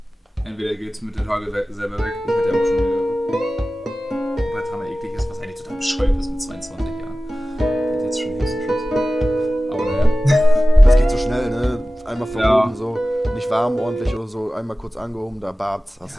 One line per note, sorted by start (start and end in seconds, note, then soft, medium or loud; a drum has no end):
0.37 kick soft
1.18 1.92 F#2 medium
1.18 kick medium
1.98 2.72 F#2 medium
1.98 2.25 A4 medium
1.98 kick medium
2.28 2.52 A#4 medium
2.50 4.09 C#4 soft
2.50 3.33 A#4 medium
2.78 3.52 F#2 medium
2.78 kick medium
3.29 4.35 E4 soft
3.33 3.85 C#5 medium
3.58 4.33 F#2 medium
3.58 kick medium
3.86 4.37 C5 medium
4.10 4.36 C#4 soft
4.37 5.13 F#2 medium
4.37 7.60 A#4 medium
4.37 kick medium
5.19 5.94 F#2 medium
5.19 kick medium
5.70 7.28 C#4 soft
5.99 6.74 F#2 medium
5.99 kick medium
6.50 6.78 E4 soft
6.78 7.54 F#2 medium
6.78 7.57 E4 soft
6.78 kick soft
7.29 7.56 C#4 soft
7.58 8.34 B2 medium
7.58 10.79 B3 soft
7.58 8.90 D#4 soft
7.58 8.41 A4 soft
7.58 8.68 B4 soft
7.58 kick medium
8.40 9.15 B2 medium
8.40 9.49 A4 medium
8.40 kick medium
8.69 8.95 B4 medium
8.91 10.53 D#4 soft
8.96 9.76 B4 medium
9.21 9.96 B2 medium
9.21 kick medium
9.74 10.03 A4 soft
9.79 10.31 C#5 medium
10.02 10.78 B2 medium
10.02 10.81 A4 soft
10.02 kick medium
10.31 10.84 D#5 medium
10.55 10.81 D#4 soft
10.83 11.58 C#3 medium
10.83 14.02 C#4 soft
10.83 12.14 F4 soft
10.83 12.94 B4 soft
10.83 kick medium
10.88 11.06 E5 medium
11.06 14.07 F5 medium
11.63 12.38 C#3 medium
11.63 kick medium
12.16 13.76 F4 soft
12.44 13.19 C#3 medium
12.44 kick medium
12.95 13.25 B4 soft
13.25 13.99 C#3 medium
13.25 14.02 B4 soft
13.25 kick medium
13.78 14.03 F4 soft
14.05 14.17 F#2 medium
14.05 14.17 C#5 soft
14.05 kick medium